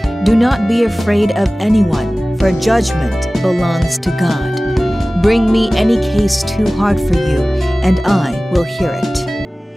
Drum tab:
CC |----------|x---------|----------|----------|
HH |xxxxxxxxxx|-xxxxxxxxx|xxxxxxxxxx|xxxxxxxxxx|
SD |--o-o---o-|----o--oo-|-o--o--oo-|----o---oo|
BD |ooo---o---|o-----o---|ooo---o---|o-----o---|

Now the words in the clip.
Do not be afraid of anyone, for judgment belongs to God. Bring me any case too hard for you, and I will hear it